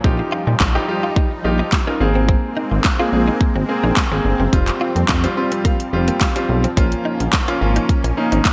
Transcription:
Already playing: F3, downlifter
0.04 A#1 G3 D#4 F4 G4, kick
0.19 muted clean electric guitar stroke
0.32 F4
0.47 A#2 D#4
0.60 A#1, kick, snare, clap
0.75 D#4 F4 G4
0.88 D#4 F4 G4, muted clean electric guitar stroke
1.03 F4
1.16 D#4, kick
1.31 muted clean electric guitar stroke
1.44 A#1 D#4 F4 G4
1.59 D#4
1.72 kick, snare, clap
1.87 C#4 D#4 F4 A#4
2.00 G#1 G#3 A#3 C4 G#4, muted clean electric guitar stroke
2.15 C4
2.29 C4, kick
2.57 D#4
2.71 G#1, muted clean electric guitar stroke
2.84 kick, snare, clap
2.99 A#3 C4 F4 G#4
3.13 A#1 A#3 C4 G#4, muted clean electric guitar stroke
3.28 D#4
3.41 kick
3.56 G#1 C4
3.69 A#3 C4 G#4, muted clean electric guitar stroke
3.84 A#1 D#4
3.97 kick, snare, clap
4.12 G#1 A#3 C4 G#4
4.25 G1, muted clean electric guitar stroke
4.40 F#1 C4
4.53 F1 F3 G3 C4 F4, kick, closed hi-hat
4.68 muted clean electric guitar stroke, clap, closed hi-hat
4.81 F4
4.96 F2 A#3, closed hi-hat
5.09 F2, kick, snare, clap, closed hi-hat
5.24 G3 C4 F4, closed hi-hat
5.37 G3 C4 F4 C6, muted clean electric guitar stroke
5.52 C4, closed hi-hat
5.65 A#3 F5, kick, closed hi-hat
5.80 muted clean electric guitar stroke, closed hi-hat
5.93 F1 G3 C4 F4
6.08 A#3 G5, closed hi-hat
6.21 F5, kick, snare, clap, closed hi-hat
6.36 G3 C4 F4, closed hi-hat
6.49 B1, muted clean electric guitar stroke
6.64 C4, closed hi-hat
6.77 A#1 A#3 C#4 F4, kick, closed hi-hat
6.92 closed hi-hat
7.05 D#4
7.20 A#1, muted clean electric guitar stroke, closed hi-hat
7.33 kick, snare, clap, closed hi-hat
7.48 A#3 C#4 F4, closed hi-hat
7.61 G#1 A#3 C#4 F4, muted clean electric guitar stroke
7.76 D#4, closed hi-hat
7.89 kick, closed hi-hat
8.04 A#1 C#4, closed hi-hat
8.17 A#3 C#4 D#4, muted clean electric guitar stroke
8.32 G#1 D#4, closed hi-hat
8.45 kick, snare, clap, closed hi-hat

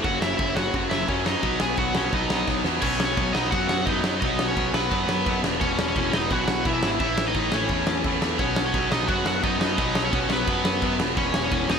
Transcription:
0.03 F#1 F#2 C#3 F#3 F#4 F#5, kick, ride
0.20 F#1 F#2 C#3 F#3 E4 E5, snare
0.37 F#1 F#2 C#3 F#3 E4 E5, kick, ride
0.55 F#1 F#2 C#3 F#3 F#4 F#5, snare
0.74 F#1 F#2 C#3 F#3, kick, ride
0.90 F#1 F#2 C#3 F#3 E4 E5, snare
1.08 F#2 C#3 F#3 C#4 C#5, kick, ride
1.25 F#2 C#3 F#3 D#4 D#5, snare
1.42 B1 B2 F#3 B3, kick, ride
1.59 B1 B2 F#3 B3 G#4 G#5, snare
1.77 B1 B2 F#3 B3 F#4 F#5, kick, ride
1.95 B1 B2 F#3 B3 C#4 C#5, snare
2.12 B1 B2 F#3 B3 D#4 D#5, kick, ride
2.30 B1 B2 F#3 B3, snare
2.47 B1 B2 F#3 B3, kick, snare
2.64 E2 B2 F#3 B3, snare
2.81 B1 B2 F#3 B3 C#4 C#5, kick, crash
3.00 snare
3.05 C#4 C#5
3.16 B1 B2 F#3 B3, kick, crash
3.33 B1 B2 F#3 B3 D#4 D#5, snare
3.51 F#2 B2 F#3 B3 F#4 F#5, kick, crash
3.69 F#2 F#4 F#5, snare
3.85 F#2 B2 F#3 B3 D#4 D#5, kick, crash
4.03 F#2 B2 F#3 B3, snare
4.20 B1 B2 F#3 B3 D#4 D#5, kick, crash
4.39 snare
4.48 C#4 C#5
4.56 B1 B2 F#3 B3, kick, crash
4.73 B1 B2 F#3 B3 B4, snare
4.90 F#2 B2 F#3 B3, kick, crash
5.07 F#2, snare
5.25 F#2 B2 F#3 B3, kick, crash
5.43 E1 E2 B2 E3, snare
5.60 E1 E2 B2 E3 C#4 C#5, kick, crash
5.79 snare
5.88 C#4 C#5
5.95 E1 E2 B2 E3, kick, crash
6.12 E1 E2 B2 E3 D#4 D#5, snare
6.30 B1 E2 B2 E3 F#4 F#5, kick, crash
6.47 B1 F#4 F#5, snare
6.64 B1 E2 B2 E3 E4 E5, kick, crash
6.82 G#1 E2 B2 E3, snare
7.00 A1 A2 E3 A3 E4 E5, kick, crash
7.18 snare
7.27 D#4 D#5
7.34 A1 A2 E3 A3, kick, crash
7.51 A1 A2 E3 A3 C#4 C#5, snare
7.69 E2 A2 E3 A3, kick, crash
7.87 E2, snare
8.04 E2 A2 E3 A3, kick, crash
8.21 E2 A2 E3 A3, snare
8.39 B1 B2 F#3 B3 C#4 C#5, kick, crash
8.56 snare
8.66 C#4 C#5
8.73 B1 B2 F#3 B3, kick, crash
8.90 B1 B2 F#3 B3 D#4 D#5, snare
9.08 F#2 B2 F#3 B3 F#4 F#5, kick, crash
9.24 F#2 F#4 F#5, snare
9.42 F#2 B2 F#3 B3 D#4 D#5, kick, crash
9.59 F#2 B2 F#3 B3, snare
9.76 B1 B2 F#3 B3 D#4 D#5, kick, crash
9.95 snare
10.05 C#4 C#5
10.11 B1 B2 F#3 B3, kick, crash
10.28 B1 B2 F#3 B3, snare
10.32 B3 B4
10.46 F#2 B2 F#3 B3, kick, crash
10.64 F#2, snare
10.82 F#2 B2 F#3 B3, kick, crash
10.98 E1 E2 B2 E3, snare
11.16 E1 E2 B2 E3 C#4 C#5, kick, crash
11.34 snare
11.43 C#4 C#5
11.51 E1 E2 B2 E3, kick, crash
11.69 E1 E2 B2 E3 D#4 D#5, snare

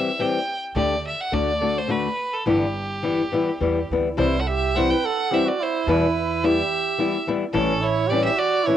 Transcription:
Already playing: C4 G4 E5
0.19 E3 G3 C4 G4 G5
0.75 D2 D3 A3 D4 G4 D5
1.07 E5
1.21 F#5
1.32 D2 D3 A3 D4 F#4 D5
1.61 D3 A3 D4 F#4
1.78 C5
1.88 D3 A3 D4 F#4 B4
2.33 A4
2.46 G1 G2 D3 E3 G3 B3 E4 G4
3.03 E3 G3 B3 E4
3.32 E3 G3 B3 E4
3.60 E2 E3 G3 B3 E4
3.90 D2 E3 G3 B3 E4
4.17 C2 C3 E3 G3 C4 E4 C5
4.40 A4 F#5
4.47 G4 E5
4.76 E3 G3 C4 E4 C5 F#5
4.90 B4 G5
5.05 A4 F#5
5.31 E3 G3 C4 E4 G4 E5
5.46 F#4 D5
5.61 E4 C5
5.87 E2 B2 E3 G3 B3 E4 B4
6.43 E3 G3 B3 E4 G4 E5
6.98 E3 G3 B3 E4
7.27 E3 G3 B3 E4
7.53 A1 A2 E3 G3 C#4 E4 A4
7.81 E4 C#5
8.07 E3 G4 D5
8.12 G3 C#4 E4
8.22 G4 E5
8.36 F#4 D5
8.64 E3 E4 C#5
8.68 G3 C#4 E4

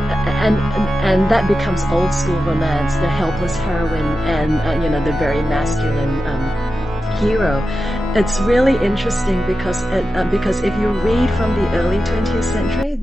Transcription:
Already playing: C#2 C#3
0.08 G#5
0.25 C#4 C#5
0.40 E4
0.56 G#3
0.71 C#2 C#3 G#5
0.86 C#5
1.02 E4
1.17 G#3
1.34 G#5
1.49 C#4 C#5
1.64 E4
1.79 G#3
1.95 G#3 G#5
2.11 C#5
2.27 E4
2.43 G#3
2.59 G#5
2.75 C#4 C#5
2.91 E4
3.07 G#3
3.21 A1 A2 F#5
3.37 C#5
3.53 E4
3.67 E3
3.84 F#5
3.99 C#4 C#5
4.15 E4
4.32 E3
4.47 A1 A2 F#5
4.63 C#5
4.79 E4
4.95 E3
5.10 F#5
5.27 C#4 C#5
5.43 E4
5.59 E3
5.75 A1 A2 F#5
5.89 B4
6.06 D#4
6.23 A3
6.39 F#5
6.54 B3 B4
6.70 D#4
6.85 A3
7.01 G#1 G#2 E5
7.18 B4
7.33 E4
7.50 G#3
7.66 E5
7.82 B3 B4
7.98 E4
8.15 G#3
8.31 B1 B2 D#5
8.49 B4
8.64 F#4
8.82 F#3
8.99 D#5
9.15 B3 B4
9.32 F#4
9.48 F#3
9.64 F#3 D#5
9.79 B4
9.96 F#4
10.12 F#3
10.29 D#5
10.45 B3 B4
10.62 F#4
10.77 F#3
10.92 E1 E2 B4
11.08 B3
11.15 G#4
11.35 E5
11.41 B3
11.57 G#4
11.72 B3
11.76 E5
11.98 G#4
12.04 B3
12.19 B2 B4
12.35 B3
12.41 G#4
12.62 E5
12.68 B3

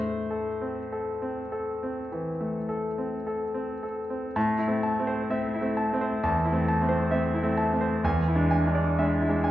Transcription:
Already playing: A2 C5
0.00 A3
0.31 A4
0.61 C4
0.92 A4
1.22 C4
1.52 A4
1.83 C4
2.12 E3
2.41 A3
2.69 A4
2.98 C4
3.27 A4
3.54 C4
3.83 A4
4.10 C4
4.36 A2 A5
4.58 E4
4.68 A3 C4
4.83 A5
5.00 A3 C4
5.07 C5
5.30 A3 C4 E5
5.54 E4
5.61 A3 C4
5.77 A5
5.93 A3 C4
6.01 C5
6.23 E2 A5
6.45 E4
6.52 A3 C4
6.68 A5
6.82 A3 C4
6.89 C5
7.11 A3 C4 E5
7.34 E4
7.43 A3 C4
7.57 A5
7.73 A3 C4
7.81 C5
8.04 E2 G#5
8.28 E4
8.35 G#3 D4
8.51 G#5
8.67 G#3 D4
8.75 D5
8.99 G#3 D4 E5
9.21 E4
9.29 G#3 D4
9.44 G#5

